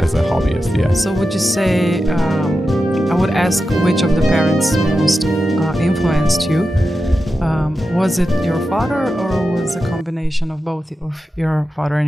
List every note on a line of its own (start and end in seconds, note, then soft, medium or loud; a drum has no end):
0.00 1.63 F3 medium
0.00 1.63 A#3 medium
0.00 0.66 G4 medium
0.00 0.06 C5 medium
0.00 0.08 C5 medium
0.00 snare soft
0.13 0.56 F2 medium
0.13 0.49 D5 medium
0.13 0.50 D5 medium
0.13 concert bass drum medium
0.13 snare medium
0.27 snare soft
0.39 0.49 A#3 soft
0.39 0.48 D4 soft
0.39 0.49 F4 soft
0.39 snare soft
0.52 0.65 A4 medium
0.52 0.58 A4 medium
0.64 1.07 G#2 medium
0.64 1.65 F4 soft
0.64 0.76 A#4 medium
0.64 0.78 A#4 medium
0.64 concert bass drum medium
0.64 snare medium
0.77 1.13 C5 medium
0.90 0.99 A#3 soft
0.90 0.99 F4 soft
0.90 snare soft
1.03 snare soft
1.15 1.53 G#2 medium
1.15 1.54 D5 medium
1.15 concert bass drum medium
1.15 snare medium
1.41 1.50 A#3 soft
1.41 1.50 F4 soft
1.41 snare soft
1.53 1.90 D#5 medium
1.53 snare soft
1.66 2.09 G2 medium
1.66 3.68 D#3 medium
1.66 3.66 A#3 medium
1.66 2.19 D#4 medium
1.66 concert bass drum medium
1.66 snare medium
1.91 2.01 A#3 soft
1.91 2.00 D#4 soft
1.91 snare soft
2.04 2.10 A#4 medium
2.04 2.15 A#4 medium
2.04 snare soft
2.16 2.60 G2 medium
2.16 3.21 C4 medium
2.16 2.28 A#4 medium
2.16 2.41 A#4 medium
2.16 concert bass drum medium
2.16 snare medium
2.30 snare soft
2.42 2.51 A#3 medium
2.42 2.51 D#4 soft
2.42 2.66 A4 medium
2.42 2.54 A4 medium
2.42 snare soft
2.67 3.10 G2 medium
2.67 3.15 G4 medium
2.67 concert bass drum medium
2.67 snare medium
2.93 3.02 A#3 medium
2.93 3.02 D#4 medium
2.93 snare soft
3.06 snare soft
3.18 3.61 G2 medium
3.18 3.69 A#3 medium
3.18 3.54 G4 medium
3.18 3.55 G4 medium
3.18 concert bass drum medium
3.18 snare medium
3.44 3.53 A#3 medium
3.44 3.53 D#4 medium
3.44 snare soft
3.56 3.69 A#4 medium
3.56 3.62 A#4 medium
3.56 snare soft
3.69 4.12 G2 medium
3.69 5.57 D#3 medium
3.69 5.57 A#3 medium
3.69 4.17 D#4 medium
3.69 4.08 C5 medium
3.69 4.05 C5 medium
3.69 concert bass drum medium
3.69 snare medium
3.69 crash soft
3.95 4.04 A#3 medium
3.95 4.04 C4 medium
3.95 4.04 D#4 medium
3.95 snare soft
4.07 4.20 D5 medium
4.07 4.14 D5 medium
4.07 snare soft
4.19 4.63 G2 medium
4.19 4.68 C4 medium
4.19 4.58 D#5 medium
4.19 4.56 D#5 loud
4.19 concert bass drum medium
4.19 snare medium
4.33 snare medium
4.46 4.55 A#3 medium
4.46 4.55 C4 medium
4.46 4.55 D#4 medium
4.46 snare soft
4.58 4.70 A#4 medium
4.58 4.71 A#4 medium
4.69 5.14 G2 medium
4.69 5.69 D#4 medium
4.69 4.83 C5 medium
4.69 4.83 C5 loud
4.69 concert bass drum medium
4.69 snare medium
4.82 4.89 D5 medium
4.82 4.90 D5 medium
4.95 5.06 A#3 medium
4.95 5.06 C4 medium
4.95 5.06 D#4 medium
4.95 5.07 C5 medium
4.95 5.09 C5 medium
4.95 snare soft
5.10 snare medium
5.22 5.65 G2 medium
5.22 5.58 A#4 medium
5.22 concert bass drum medium
5.22 snare medium
5.48 5.57 A#3 medium
5.48 5.57 C4 medium
5.48 5.57 D#4 medium
5.48 snare soft
5.60 5.73 A#4 medium
5.60 5.67 A#4 medium
5.60 snare soft
5.74 6.16 F2 medium
5.74 7.48 F3 medium
5.74 6.72 A#3 medium
5.74 7.48 F4 medium
5.74 7.48 D5 medium
5.74 concert bass drum medium
5.74 snare medium
5.99 6.08 A#3 soft
5.99 6.08 F4 soft
5.99 snare soft
6.12 snare soft
6.25 6.67 F2 medium
6.25 concert bass drum medium
6.25 snare medium
6.38 snare soft
6.50 6.59 A#3 soft
6.50 6.60 F4 soft
6.50 snare soft
6.75 7.18 F2 medium
6.75 7.52 A3 soft
6.75 concert bass drum medium
6.75 snare medium
7.01 7.10 A3 soft
7.01 7.10 C4 soft
7.01 7.10 F4 soft
7.26 7.65 C2 medium
7.26 concert bass drum medium
7.26 snare medium
7.52 7.61 A3 soft
7.52 7.61 C4 soft
7.52 7.61 F4 soft
7.77 8.20 A#1 medium
7.77 9.77 F3 medium
7.77 8.75 A#3 medium
7.77 8.13 A#4 medium
7.77 concert bass drum medium
7.77 snare medium
7.77 crash soft
8.02 8.12 A#3 soft
8.02 8.12 D4 soft
8.02 8.12 F4 soft
8.02 snare soft
8.16 8.21 C5 medium
8.16 8.29 C5 medium
8.16 snare soft
8.28 8.70 F2 medium
8.28 8.80 D4 medium
8.28 8.64 D5 medium
8.28 concert bass drum medium
8.28 snare medium
8.41 snare soft
8.53 8.63 A#3 soft
8.53 8.63 D4 soft
8.53 8.63 F4 soft
8.53 snare soft
8.66 8.72 A#4 medium
8.66 8.78 A#4 medium
8.78 9.21 A#1 soft
8.78 9.81 A3 soft
8.78 9.29 D#4 medium
8.78 8.90 C5 medium
8.78 8.85 C5 medium
8.78 concert bass drum medium
8.78 snare medium
8.92 9.27 D5 medium
9.05 9.14 A3 soft
9.05 9.14 C4 soft
9.05 9.14 F4 soft
9.05 snare soft
9.17 snare soft
9.29 9.72 A#1 medium
9.29 9.82 G4 medium
9.29 9.65 D#5 medium
9.29 concert bass drum medium
9.29 snare medium
9.56 9.65 A3 soft
9.56 9.65 C4 soft
9.56 9.65 F4 soft
9.56 snare soft
9.68 9.73 F5 medium
9.68 9.81 F5 medium
9.68 snare soft
9.80 10.01 A#1 medium
9.80 10.01 F3 medium
9.80 10.01 A#3 medium
9.80 10.01 F4 medium
9.80 10.01 D5 medium
9.80 concert bass drum medium
9.80 snare medium